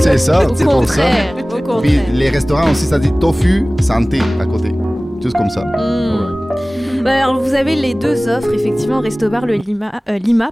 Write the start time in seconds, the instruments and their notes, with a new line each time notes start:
Already playing: analog synth bass F2, ambient pad F3 D#4 A4, tine electric piano A3 C4 D#4, felt piano C5
0.00 tine electric piano G4
0.17 shaker
0.33 kick, closed hi-hat, shaker
0.69 analog synth bass C2, closed hi-hat, shaker
1.10 snare, clap, closed hi-hat, shaker
1.50 shaker
1.70 tine electric piano A3 C4 D#4, shaker
1.75 tine electric piano A4
1.87 analog synth bass A#1, tine electric piano G#3 C4 D4, kick, closed hi-hat, shaker
1.92 tine electric piano F4
2.26 closed hi-hat, shaker
2.49 shaker
2.63 analog synth bass D2, tine electric piano G#3 C#4, closed hi-hat, shaker
2.67 tine electric piano E4 F#4, snare, clap
3.02 tine electric piano G#3 C#4, shaker
3.04 tine electric piano E4 F#4, kick, shaker
3.25 shaker
3.40 analog synth bass C#2, tine electric piano G3 C4 D#4, ambient pad D#4, kick, closed hi-hat, shaker
3.45 tine electric piano F4
3.78 analog synth bass C2, kick, closed hi-hat, shaker
4.03 shaker
4.18 analog synth bass E2, tine electric piano G#3 B3 D#4, snare, clap, closed hi-hat, shaker
4.23 tine electric piano F#4
4.58 shaker
4.79 tine electric piano G#3 B3 D#4
4.84 tine electric piano F#4
4.93 tine electric piano D#2 G3 A#3 D4
4.98 tine electric piano F4
5.35 felt piano F5
5.55 tine electric piano D#2 D3 G3 A#3
5.61 tine electric piano F4
5.74 felt piano D#5
6.09 tine electric piano F2 A3 C4 D#4
6.14 tine electric piano G4
6.50 felt piano D5
7.27 felt piano C5
7.63 tine electric piano F2 A3 C4 D#4
7.68 tine electric piano G4
8.03 tine electric piano A#2 G#3 C4 D4, felt piano A#4
8.08 tine electric piano F4
8.43 felt piano G#4
8.62 tine electric piano A#2 G#3 C4 D4
8.67 tine electric piano F4
8.79 tine electric piano D3 A3 C#4 E4
8.83 tine electric piano F#4 G#4
9.56 tine electric piano C#3 G#3